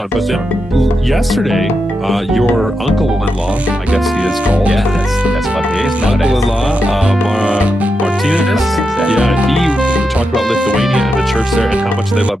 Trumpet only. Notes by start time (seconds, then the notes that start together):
3.68 D4
3.88 F4
4.86 F4
5.06 B4
5.45 A4
6.84 D4
7.04 F4
8.01 F4
8.20 B4
8.59 A4
9.18 F4
9.58 G4
9.78 C5
10.36 C5
10.75 D5
10.95 A#4
11.15 A4
11.34 G4